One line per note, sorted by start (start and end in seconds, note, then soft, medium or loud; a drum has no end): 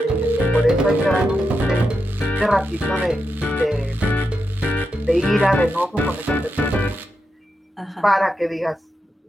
0.08 0.34 D2 medium
0.08 0.15 A4 medium
0.08 cowbell medium
0.08 high conga soft
0.08 low conga medium
0.08 long guiro medium
0.22 0.37 A#4 medium
0.38 0.64 A#1 loud
0.38 0.60 D4 medium
0.38 0.61 G4 medium
0.38 0.61 A#4 medium
0.38 0.45 C5 medium
0.38 high conga medium
0.38 low conga medium
0.38 short guiro medium
0.54 0.61 D5 loud
0.54 short guiro medium
0.69 0.82 G1 medium
0.69 0.76 C5 loud
0.69 cowbell medium
0.69 high conga medium
0.69 high timbale medium
0.69 long guiro medium
0.78 high conga loud
0.78 high timbale loud
0.84 1.12 A#4 medium
0.89 high conga medium
0.89 high timbale medium
0.99 1.21 D4 medium
0.99 1.22 G4 medium
0.99 1.22 C5 medium
0.99 high conga medium
0.99 low timbale loud
0.99 short guiro medium
1.11 low conga medium
1.11 short guiro medium
1.15 1.22 G4 medium
1.19 low conga medium
1.19 low timbale loud
1.29 1.54 D2 medium
1.29 1.72 G4 medium
1.29 cowbell medium
1.29 long guiro medium
1.39 low timbale medium
1.50 low conga medium
1.59 1.84 A#1 loud
1.59 1.82 D4 medium
1.59 1.82 G4 medium
1.59 1.82 A#4 medium
1.59 low conga medium
1.59 short guiro medium
1.70 low timbale loud
1.75 short guiro medium
1.80 low conga medium
1.80 low timbale medium
1.90 2.39 G1 loud
1.90 cowbell loud
1.90 high conga soft
1.90 long guiro medium
2.20 2.42 D4 medium
2.20 2.42 G4 medium
2.20 2.42 A#4 medium
2.20 cowbell medium
2.20 high conga medium
2.20 short guiro medium
2.36 short guiro medium
2.51 2.75 D2 medium
2.51 cowbell medium
2.51 high conga soft
2.51 long guiro medium
2.81 3.05 D2 medium
2.81 3.02 D4 medium
2.81 3.03 G4 medium
2.81 3.03 A#4 medium
2.81 cowbell medium
2.81 high conga medium
2.81 low timbale medium
2.81 short guiro medium
2.96 short guiro medium
3.10 3.60 D2 loud
3.10 cowbell medium
3.10 high conga soft
3.10 long guiro medium
3.42 3.63 D4 medium
3.42 3.63 F#4 medium
3.42 3.63 A4 medium
3.42 cowbell medium
3.42 high conga medium
3.42 short guiro medium
3.57 short guiro medium
3.71 3.96 A1 medium
3.71 cowbell medium
3.71 high conga soft
3.71 long guiro medium
4.01 4.32 A1 medium
4.01 4.23 D4 medium
4.01 4.23 F#4 medium
4.01 4.23 A4 medium
4.01 cowbell medium
4.01 high conga medium
4.01 low conga medium
4.01 short guiro medium
4.17 short guiro medium
4.31 4.81 G1 loud
4.31 cowbell loud
4.31 high conga soft
4.31 long guiro medium
4.62 4.83 D4 medium
4.62 4.83 G4 medium
4.62 4.84 A#4 medium
4.62 cowbell medium
4.62 high conga medium
4.62 short guiro medium
4.77 short guiro medium
4.92 5.17 D2 medium
4.92 cowbell medium
4.92 high conga soft
4.92 long guiro medium
5.22 5.53 C2 medium
5.22 5.44 D4 medium
5.22 5.44 G4 medium
5.22 5.44 A#4 loud
5.22 cowbell medium
5.22 high conga medium
5.22 short guiro medium
5.37 short guiro medium
5.52 5.65 D2 loud
5.52 5.63 D4 medium
5.52 5.63 F#4 loud
5.52 5.63 A4 loud
5.52 high conga loud
5.52 high timbale medium
5.52 long guiro loud
5.97 6.09 D2 loud
5.97 6.08 D4 medium
5.97 6.08 F#4 loud
5.97 6.08 A4 medium
5.97 high conga loud
5.97 high timbale loud
5.97 long guiro loud
6.27 6.40 D2 medium
6.27 6.38 D4 loud
6.27 6.38 F#4 loud
6.27 6.38 A4 medium
6.27 high conga loud
6.27 high timbale loud
6.27 long guiro loud
6.58 6.70 D2 loud
6.58 6.68 D4 medium
6.58 6.68 F#4 loud
6.58 6.68 A4 medium
6.58 high conga loud
6.58 high timbale medium
6.58 long guiro loud
6.72 6.88 G1 loud
6.72 6.88 D4 medium
6.72 6.87 G4 medium
6.72 6.88 B4 medium
6.72 low conga medium
6.72 low timbale medium
6.72 long guiro loud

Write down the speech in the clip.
heridas. Por eso hay que darnos este, este ratito de, de, ira, de enojo con esa persona. Para que digas,